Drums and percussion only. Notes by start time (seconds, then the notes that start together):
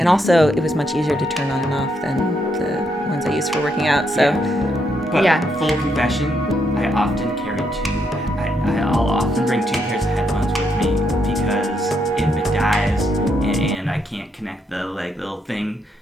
0.43 high conga
0.70 high conga
1.10 low conga
1.36 finger snap
1.51 high conga
1.63 low conga
1.79 low conga
2.18 high conga, low conga
2.59 high conga
2.86 high conga
3.26 low conga
3.53 finger snap
3.80 low conga
3.96 low conga
4.35 low conga
4.75 high conga
5.03 high conga
5.42 low conga
5.69 finger snap
5.83 high conga
5.96 low conga
6.10 low conga
6.51 high conga, low conga
6.92 high conga
7.19 high conga
7.58 low conga
7.85 finger snap
8.12 low conga
8.27 low conga
8.67 low conga
8.93 kick, high conga, shaker
9.08 shaker
9.20 shaker
9.35 shaker
9.47 shaker
9.62 shaker
9.74 finger snap, high conga, low conga, shaker
9.89 shaker
10.01 shaker
10.16 shaker
10.29 kick, low conga, shaker
10.42 high conga, low conga, shaker
10.55 finger snap, shaker
10.70 shaker
10.82 kick, low conga, shaker
10.97 shaker
11.09 kick, high conga, shaker
11.24 shaker
11.36 shaker
11.50 shaker
11.64 shaker
11.78 shaker
11.91 high conga, low conga, shaker
12.05 shaker
12.18 shaker
12.33 shaker
12.45 low conga, shaker
12.60 high conga, low conga, shaker
12.73 finger snap, shaker
12.87 kick, shaker
13.00 kick, low conga, shaker
13.14 shaker
13.27 kick, high conga, shaker
13.41 shaker
13.54 shaker
13.68 shaker